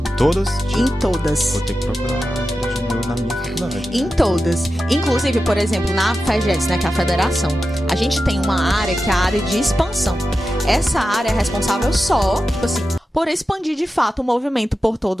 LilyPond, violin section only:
\new Staff \with { instrumentName = "Violin section" } { \time 4/4 \key g \mixolydian \tempo 4 = 111 r4 b'8 a'8 b'4. c''8 | d''8 b'4 r2 r8 | r4 g'8 f'8 e'8 g'4 f'8~ | f'2. r4 |
f''4 e''8 d''4 b'4. | b'2.~ b'8 r8 | }